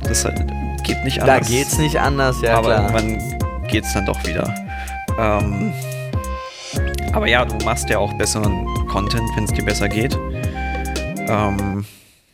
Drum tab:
HH |x--x---x--xx--x-|x--x---xx--x-xox|x--x---x--xx--x-|x--x---xx--x----|
SD |--------o-------|------------o---|--------o-------|----------------|
BD |o--o------------|o--o------o-----|o--o------------|o--o------o-----|

HH |x--x---x--xx--x-|x--x---xx--x-xox|x--x---x--xx--x-|
SD |------r-o-----r-|------r-----o-r-|------r-o-----r-|
BD |o--o------------|o--o------o-----|o--o------------|